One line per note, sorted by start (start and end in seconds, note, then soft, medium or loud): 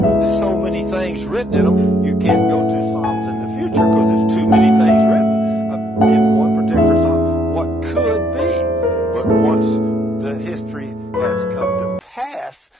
0.00 1.50 C#2 soft
0.00 1.50 B3 soft
0.00 1.51 C#4 soft
0.00 1.52 E4 soft
0.00 1.94 E5 soft
0.05 1.53 G#4 soft
1.50 2.27 F#2 soft
1.50 2.25 A3 soft
1.50 2.26 C#4 soft
1.54 2.29 F#4 soft
1.54 2.29 G#4 soft
2.24 3.71 A2 soft
2.24 3.72 A3 soft
2.24 3.74 C#4 soft
2.29 3.75 E4 soft
2.29 3.75 B4 soft
2.29 3.05 F#5 medium
3.04 3.79 G#5 medium
3.72 4.46 A2 soft
3.72 4.47 A3 soft
3.72 4.48 C#4 soft
3.77 4.51 E4 soft
3.77 4.52 B4 soft
3.77 4.53 A5 medium
4.47 5.95 A2 soft
4.47 5.97 A3 soft
4.47 5.98 C#4 soft
4.52 6.00 F#4 soft
4.52 6.00 A4 soft
4.52 4.91 F#5 medium
4.88 6.03 E5 medium
5.96 6.74 A2 soft
5.96 6.75 A3 soft
5.96 6.76 C#4 soft
6.01 6.76 F#4 soft
6.01 6.77 A4 soft
6.01 6.79 F#5 medium
6.73 9.25 E2 soft
6.73 9.25 C4 soft
6.73 9.26 D4 soft
6.77 9.27 E4 soft
6.77 9.27 G#4 soft
6.77 7.98 E5 medium
7.96 8.41 D5 medium
8.39 8.85 C5 medium
8.83 9.31 A#4 medium
9.24 11.97 A2 soft
9.24 11.98 B3 soft
9.24 11.98 C#4 soft
9.29 11.99 E4 soft
9.29 11.99 G#4 soft
9.29 11.61 A4 medium
11.14 11.58 B4 soft
11.14 11.99 B5 soft
11.19 11.60 C#6 soft
11.19 11.99 E6 soft
11.25 11.99 G#6 soft
11.61 11.99 C#5 soft
11.61 11.99 C#6 medium